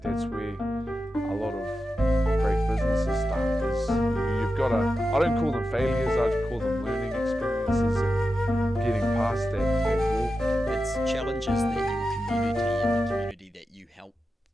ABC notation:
X:1
M:7/8
L:1/16
Q:1/4=110
K:Gdor
V:1 name="Celesta"
z12 z2 | e6 z2 g6 | z8 z2 f4- | f2 z12 |
z12 z2 | z12 c2- | c2 z4 B4 f4 |]
V:2 name="Flute"
z8 d6 | e3 g3 d2 e2 d2 c2 | B8 f4 z2 | e4 d2 c2 e2 d2 c2 |
B8 d6 | e3 g3 d2 e4 z2 | g3 b3 f2 d6 |]
V:3 name="Felt piano"
B,2 G2 B,2 G2 D2 F4 | C2 A4 C2 G2 C2 G2 | B,2 G4 B,2 F2 B,2 G2 | C2 A4 C2 G2 C2 G2 |
B,2 G4 B,2 F2 B,2 G2 | C2 A4 C2 G2 C2 G2 | B,2 G4 B,2 F2 B,2 G2 |]
V:4 name="Upright bass" clef=bass
G,,,12- G,,,2 | A,,,12- A,,,2 | G,,,12- G,,,2 | A,,,12- A,,,2 |
G,,,12- G,,,2 | A,,,12- A,,,2 | G,,,12- G,,,2 |]